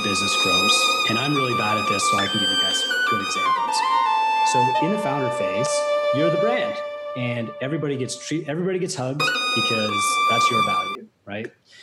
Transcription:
0.00 1.37 D#6 loud
1.36 1.46 D6 medium
1.44 1.54 D#6 medium
1.52 1.61 D6 medium
1.60 1.71 D#6 medium
1.69 1.79 D6 medium
1.77 1.87 D#6 medium
1.85 1.93 D6 medium
1.92 2.03 D#6 medium
2.01 2.20 D6 medium
2.18 2.27 A6 medium
2.26 2.92 G6 medium
2.91 3.08 F#6 medium
3.07 3.20 D6 medium
3.22 3.37 D#6 medium
3.36 3.47 D6 medium
3.46 3.59 C6 medium
3.58 3.69 A#5 medium
3.68 3.70 A5 medium
3.68 3.75 A#5 medium
3.74 3.80 A5 medium
3.79 3.93 C6 medium
3.91 4.07 A#5 medium
4.06 4.77 A5 medium
4.75 4.82 D#5 soft
4.81 7.48 D5 medium
9.20 9.29 D#6 medium
9.27 9.36 F#6 medium
9.34 9.91 D#6 medium
9.91 10.95 D6 medium

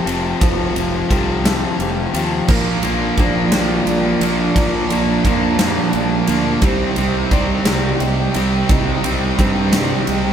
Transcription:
0.00 0.42 F3 medium
0.00 6.59 F4 medium
0.00 1.49 G4 medium
0.00 0.39 C5 medium
0.00 2.44 C5 medium
0.00 0.39 G5 medium
0.00 2.45 A5 medium
0.06 0.33 F1 loud
0.06 0.38 F2 medium
0.06 0.39 C3 loud
0.06 0.40 F3 loud
0.06 1.10 C4 medium
0.06 ride medium
0.39 0.68 F1 loud
0.39 0.73 F2 loud
0.39 0.74 C3 loud
0.39 0.76 F3 loud
0.39 0.77 F3 medium
0.39 1.10 C5 loud
0.39 2.47 F5 medium
0.39 kick loud
0.39 ride loud
0.74 1.02 F1 medium
0.74 1.08 F2 medium
0.74 1.09 C3 loud
0.74 1.10 F3 loud
0.74 2.83 F3 medium
0.74 ride medium
1.09 1.64 C2 loud
1.09 1.42 F2 medium
1.09 1.42 C3 loud
1.09 1.44 F3 loud
1.09 2.13 C4 medium
1.09 1.79 A4 medium
1.09 kick medium
1.09 ride medium
1.43 2.12 F2 loud
1.43 2.13 C3 loud
1.43 2.14 F3 loud
1.43 2.49 A3 medium
1.43 snare loud
1.43 ride loud
1.79 2.06 F1 medium
1.79 3.87 G4 medium
1.79 2.48 C5 medium
1.79 ride medium
2.13 2.40 D#2 medium
2.13 2.46 F2 medium
2.13 2.46 C3 medium
2.13 2.48 F3 loud
2.13 2.48 C4 medium
2.13 ride medium
2.48 2.75 A#1 loud
2.48 2.83 A#2 loud
2.48 4.21 A#2 medium
2.48 2.83 F3 loud
2.48 2.84 A#3 loud
2.48 3.17 A#4 medium
2.48 6.59 A#4 medium
2.48 6.59 D5 medium
2.48 4.54 G5 medium
2.48 kick loud
2.48 crash loud
2.83 3.09 A#1 medium
2.83 3.17 A#2 medium
2.83 4.56 D3 medium
2.83 3.18 F3 medium
2.83 3.18 A#3 medium
2.83 ride medium
3.17 3.44 A#1 loud
3.17 3.51 A#2 medium
3.17 3.52 F3 medium
3.17 3.52 A#3 medium
3.17 4.20 D4 medium
3.17 3.86 C5 medium
3.17 kick medium
3.17 ride medium
3.52 3.79 A#1 loud
3.52 4.20 A#2 loud
3.52 4.21 F3 loud
3.52 5.59 G3 medium
3.52 4.22 A#3 loud
3.52 snare loud
3.52 ride loud
3.86 4.13 A#1 loud
3.86 5.59 F4 medium
3.86 4.54 D5 medium
3.86 ride medium
4.21 4.47 A#1 medium
4.21 4.55 A#2 medium
4.21 4.56 F3 medium
4.21 4.56 A#3 medium
4.21 5.24 D4 medium
4.21 ride medium
4.55 4.82 A#1 loud
4.55 6.28 A#2 medium
4.55 4.90 A#2 loud
4.55 4.91 F3 loud
4.55 4.91 A#3 loud
4.55 5.24 D5 medium
4.55 6.60 A5 medium
4.55 kick loud
4.55 ride loud
4.90 5.16 A#1 medium
4.90 5.24 A#2 medium
4.90 6.63 D3 medium
4.90 5.25 F3 loud
4.90 5.26 A#3 loud
4.90 ride medium
5.24 5.78 F2 loud
5.24 5.58 A#2 medium
5.24 5.59 F3 loud
5.24 5.60 A#3 loud
5.24 6.27 D4 medium
5.24 5.94 A#4 medium
5.24 kick medium
5.24 ride medium
5.59 6.27 A#2 loud
5.59 6.28 F3 loud
5.59 7.66 G3 medium
5.59 6.29 A#3 loud
5.59 snare loud
5.59 ride loud
5.93 6.20 A#1 loud
5.93 6.63 F4 medium
5.93 6.62 D5 medium
5.93 ride medium
6.27 6.55 D2 loud
6.27 6.61 A#2 medium
6.27 6.61 F3 medium
6.27 6.62 A#3 loud
6.27 6.63 D4 medium
6.27 ride medium
6.62 6.89 C2 loud
6.62 6.96 C3 loud
6.62 8.35 C3 medium
6.62 6.97 G3 loud
6.62 6.98 C4 loud
6.62 10.33 D#4 medium
6.62 10.33 G4 medium
6.62 7.31 C5 loud
6.62 8.67 C5 medium
6.62 10.33 G5 medium
6.62 kick loud
6.62 ride loud
6.96 7.24 C2 loud
6.96 7.31 C3 medium
6.96 8.69 D#3 medium
6.96 7.32 G3 loud
6.96 7.32 C4 loud
6.96 ride medium
7.31 7.58 C2 loud
7.31 7.65 C3 medium
7.31 7.66 G3 loud
7.31 7.66 C4 loud
7.31 8.35 C4 medium
7.31 8.00 D5 medium
7.31 kick medium
7.31 ride medium
7.65 7.92 C2 loud
7.65 8.34 C3 loud
7.65 9.73 G3 medium
7.65 8.35 G3 loud
7.65 8.35 C4 loud
7.65 snare loud
7.65 ride loud
8.00 8.27 C2 loud
8.00 10.08 G4 medium
8.00 8.68 D#5 medium
8.00 ride medium
8.34 8.62 C2 loud
8.34 8.68 C3 medium
8.34 8.70 G3 loud
8.34 9.38 C4 medium
8.34 8.70 C4 loud
8.34 ride medium
8.69 8.96 C2 loud
8.69 9.02 C3 loud
8.69 10.33 C3 medium
8.69 9.03 G3 loud
8.69 9.03 C4 loud
8.69 10.33 D#5 medium
8.69 9.38 D#5 medium
8.69 kick loud
8.69 ride loud
9.03 9.30 C2 loud
9.03 9.37 C3 medium
9.03 10.33 D#3 medium
9.03 9.39 G3 loud
9.03 9.38 C4 medium
9.03 ride medium
9.38 9.92 G2 loud
9.38 9.71 C3 medium
9.38 9.72 G3 loud
9.38 10.33 C4 medium
9.38 9.72 C4 loud
9.38 10.07 C5 medium
9.38 kick medium
9.38 ride loud
9.72 10.33 C3 loud
9.72 10.33 G3 loud
9.72 10.33 G3 medium
9.72 10.33 C4 loud
9.72 snare loud
9.72 ride loud
10.07 10.33 C2 medium
10.07 10.33 G4 medium
10.07 10.33 D#5 medium
10.07 ride medium

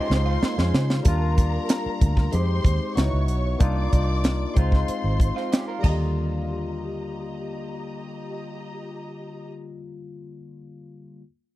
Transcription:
0.00 1.01 G#3 medium
0.00 0.25 C#4 medium
0.00 1.03 D#4 medium
0.00 1.04 F4 medium
0.00 0.24 G4 medium
0.00 1.02 C5 medium
0.00 1.03 C5 medium
0.00 0.39 D#5 loud
0.00 1.03 C6 loud
0.10 0.36 C#2 medium
0.10 snare medium
0.26 0.41 C4 medium
0.26 0.41 F4 medium
0.42 0.57 A#3 medium
0.42 0.57 D#4 medium
0.42 muted fingered electric bass stroke soft
0.42 snare medium
0.58 0.71 F2 medium
0.58 1.04 G#3 medium
0.58 1.03 C#4 medium
0.58 snare medium
0.74 1.00 C#3 loud
0.74 snare loud
0.90 snare medium
1.03 1.57 D#2 loud
1.03 2.29 G3 medium
1.03 2.30 A#3 medium
1.03 2.31 D4 medium
1.03 2.30 A#4 medium
1.03 2.30 A#5 loud
1.03 kick loud
1.03 closed hi-hat loud
1.08 2.32 F4 medium
1.38 kick medium
1.38 closed hi-hat medium
1.69 snare loud
1.69 closed hi-hat loud
1.86 muted fingered electric bass stroke soft
2.01 2.27 D2 medium
2.01 kick loud
2.01 closed hi-hat medium
2.17 kick medium
2.17 snare soft
2.32 2.59 F2 loud
2.32 2.96 G#3 medium
2.32 2.97 C4 medium
2.32 2.95 D#4 medium
2.32 2.98 G4 medium
2.32 2.96 C5 medium
2.32 2.96 C6 loud
2.32 closed hi-hat medium
2.65 2.78 D#2 medium
2.65 kick loud
2.65 closed hi-hat medium
2.95 3.10 C#2 loud
2.95 3.60 B3 medium
2.95 3.59 D#4 medium
2.95 3.61 E4 medium
2.95 3.61 F#4 medium
2.95 3.59 C#5 medium
2.95 3.59 C#6 medium
2.95 snare loud
2.95 closed hi-hat medium
3.13 3.29 C#2 medium
3.28 3.54 B1 loud
3.28 closed hi-hat medium
3.59 3.86 C2 loud
3.59 4.55 A#3 medium
3.59 4.56 D4 medium
3.59 4.56 D#4 medium
3.59 4.57 F4 loud
3.59 4.54 D5 medium
3.59 4.54 D6 medium
3.59 kick loud
3.59 closed hi-hat medium
3.93 4.44 C2 loud
3.93 kick medium
3.93 closed hi-hat medium
4.24 snare loud
4.24 closed hi-hat medium
4.54 4.82 C#2 loud
4.54 5.80 G#3 medium
4.54 5.81 C4 medium
4.54 5.82 D#4 medium
4.54 5.82 C5 medium
4.54 5.81 C6 medium
4.54 kick medium
4.54 closed hi-hat medium
4.59 5.83 F4 medium
4.72 kick medium
4.72 snare soft
4.88 muted fingered electric bass stroke soft
4.88 closed hi-hat loud
5.04 5.30 G#1 medium
5.20 kick medium
5.20 closed hi-hat medium
5.36 5.52 C4 medium
5.36 5.51 F4 medium
5.36 snare soft
5.52 5.68 C#4 medium
5.52 5.67 G4 medium
5.52 snare loud
5.52 closed hi-hat medium
5.68 5.83 F4 medium
5.68 5.83 A#4 medium
5.79 9.68 G3 medium
5.79 9.72 A#3 medium
5.84 9.74 D#2 medium
5.84 9.75 D3 medium
5.84 9.47 G4 medium
5.84 9.47 D#5 medium
5.84 9.47 A#5 medium
5.84 kick loud
5.84 crash medium
5.89 9.78 F4 medium

